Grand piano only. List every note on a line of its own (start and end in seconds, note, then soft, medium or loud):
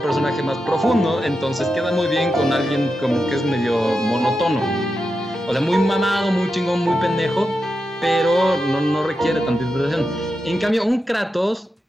0.00 0.12 D4 soft
0.00 0.10 D#4 soft
0.00 0.12 A#4 medium
0.00 0.11 D5 medium
0.00 0.11 D#5 soft
0.00 0.12 A#5 medium
0.08 0.82 A2 soft
0.08 0.82 F3 soft
0.08 0.82 C4 soft
0.08 0.82 D#4 soft
0.08 0.62 A4 soft
0.08 0.65 A5 medium
0.65 0.83 G4 soft
0.65 0.84 G5 medium
0.83 2.31 A2 soft
0.83 2.31 F3 soft
0.83 2.31 C4 soft
0.83 1.58 D#4 soft
0.83 1.55 F4 soft
0.83 1.58 F5 medium
1.59 2.12 D#4 soft
1.59 2.16 D#5 medium
2.16 2.34 G4 medium
2.16 2.35 G5 medium
2.34 3.08 G#2 soft
2.34 3.08 F3 soft
2.34 3.08 A#3 soft
2.34 3.08 D4 soft
2.34 3.06 F4 soft
2.34 3.09 F5 medium
3.10 4.56 G#2 soft
3.10 4.56 F3 soft
3.10 4.56 A#3 soft
3.10 3.81 D4 soft
3.10 3.85 D5 medium
3.84 4.20 C4 soft
3.84 4.22 C5 medium
4.22 4.58 G#4 medium
4.22 4.60 G#5 medium
4.61 6.85 A#2 soft
4.61 6.85 F3 soft
4.61 6.85 G3 soft
4.61 6.85 D4 soft
4.61 5.70 G4 medium
4.61 5.74 G5 medium
5.73 6.84 A#4 medium
5.73 6.87 A#5 medium
6.87 9.16 C3 soft
6.87 9.16 E3 soft
6.87 9.16 G3 soft
6.87 9.17 C4 soft
6.87 7.99 A4 medium
6.87 8.02 A5 medium
8.02 8.40 G4 medium
8.02 8.42 G5 medium
8.41 8.78 C5 soft
8.41 8.81 C6 medium
9.19 9.96 D2 soft
9.19 9.96 F3 soft
9.19 9.96 A#3 soft
9.19 9.94 A#4 medium
9.19 9.98 A#5 medium
9.97 10.70 D2 soft
9.97 10.70 F3 soft
9.97 10.70 A#3 soft
9.97 10.70 D4 soft
9.97 10.70 D5 medium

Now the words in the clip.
personaje más profundo, entonces queda muy bien con alguien como que es medio monotono. O sea, muy mamado, muy chingón, muy pendejo, pero no, no requiere tanta interpretación. En cambio, un Kratos